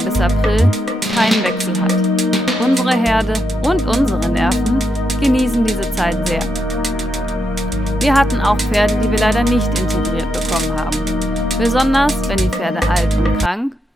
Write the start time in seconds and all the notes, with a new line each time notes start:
Already playing: G#3 B3 D#4 A#4 D#5
0.00 closed hi-hat
0.15 G#1, closed hi-hat
0.29 closed hi-hat
0.44 cross-stick
0.58 G#2, closed hi-hat
0.73 F#3 A#3 D#4 D#5, closed hi-hat
0.88 cross-stick, closed hi-hat
1.02 snare, closed hi-hat
1.06 snare
1.09 snare
1.13 snare
1.17 snare, closed hi-hat
1.20 snare
1.24 snare
1.28 snare
1.31 snare, closed hi-hat
1.46 cross-stick, closed hi-hat
1.60 closed hi-hat
1.75 closed hi-hat
1.89 cross-stick, closed hi-hat
2.04 closed hi-hat
2.19 closed hi-hat
2.33 snare, closed hi-hat
2.48 cross-stick, snare, closed hi-hat
2.62 closed hi-hat
2.77 closed hi-hat
2.91 cross-stick, closed hi-hat
3.06 G#1 G#3 B3 D#4 A#4 D#5, closed hi-hat
3.21 closed hi-hat
3.35 closed hi-hat
3.50 closed hi-hat
3.64 closed hi-hat
3.79 closed hi-hat
3.93 closed hi-hat
4.08 closed hi-hat
4.22 closed hi-hat
4.37 closed hi-hat
4.52 closed hi-hat
4.66 closed hi-hat
4.81 closed hi-hat
4.95 closed hi-hat
5.10 closed hi-hat
5.24 closed hi-hat
5.39 D#1 F#3 A#3, closed hi-hat
5.54 closed hi-hat
5.68 closed hi-hat
5.83 closed hi-hat
5.97 closed hi-hat
6.12 closed hi-hat
6.26 closed hi-hat
6.41 closed hi-hat
6.56 closed hi-hat
6.70 closed hi-hat
6.85 closed hi-hat
6.99 closed hi-hat
7.14 closed hi-hat
7.28 closed hi-hat
7.57 closed hi-hat
7.72 G#1 G#3 B3 D#5, closed hi-hat
7.86 closed hi-hat
8.01 closed hi-hat
8.16 closed hi-hat
8.30 closed hi-hat
8.45 closed hi-hat
8.59 closed hi-hat
8.74 closed hi-hat
8.88 closed hi-hat
9.03 closed hi-hat
9.18 closed hi-hat
9.32 closed hi-hat
9.47 closed hi-hat
9.61 closed hi-hat
9.76 closed hi-hat
9.90 closed hi-hat
10.05 D#1 F#3 A#3, closed hi-hat
10.20 closed hi-hat
10.34 closed hi-hat
10.38 closed hi-hat
10.41 closed hi-hat
10.45 closed hi-hat
10.49 closed hi-hat
10.52 closed hi-hat
10.56 closed hi-hat
10.60 closed hi-hat
10.63 closed hi-hat
10.78 closed hi-hat
10.92 closed hi-hat
11.07 closed hi-hat
11.22 closed hi-hat
11.36 closed hi-hat
11.51 closed hi-hat
11.65 closed hi-hat
11.80 closed hi-hat
11.94 closed hi-hat
12.09 closed hi-hat
12.24 closed hi-hat
12.38 G#1 G#3 B3 D#4 A#4 D#5, closed hi-hat
12.53 cross-stick, closed hi-hat
12.82 G#1, cross-stick, closed hi-hat
12.96 closed hi-hat
13.11 closed hi-hat
13.25 cross-stick
13.40 G#1, closed hi-hat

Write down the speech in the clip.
bis April keinen Wechsel hat. Unsere Herde und unsere Nerven genießen diese Zeit sehr. Wir hatten auch Pferde, die wir leider nicht integriert bekommen haben, besonders wenn die Pferde alt und krank